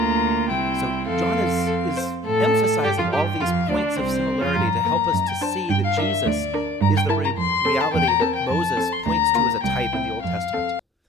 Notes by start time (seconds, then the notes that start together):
Already playing: D2 A#3 F4 A#5
0.49 C2 C4 E4 G5
1.07 F2 C4 A4 F5
1.66 A4
1.97 C5
2.26 A2 A4 A5
2.84 G2 G4 G5
2.98 F2 F4 F5
3.12 G2 G4 G5
3.40 F2 F4 F5
3.68 D2 D4 D5
3.96 C2 C4 C5
4.41 F2 F4 F5
4.56 G2 A#5
4.85 A#3 A#4
5.13 F#2
5.29 G5
5.41 D4 C5 A5
5.69 G2 G5
5.85 F5
5.97 D4 A#4 E5
6.26 D2 D5
6.54 D4 A#4
6.81 G2 A#5
6.97 G5
7.09 E4 A#4 A5
7.24 A#5
7.37 F2 C6
7.66 C4 A4
7.80 A5
7.94 E2 G5
8.08 A#5
8.20 C4 A#4 A5
8.36 G5
8.49 F2 A5
8.77 C4 A4
8.92 C6
9.05 D2 A#5
9.34 A#3 F4
9.64 C2 G5
9.93 C4 E4
10.22 F2 F5
10.53 C4 A4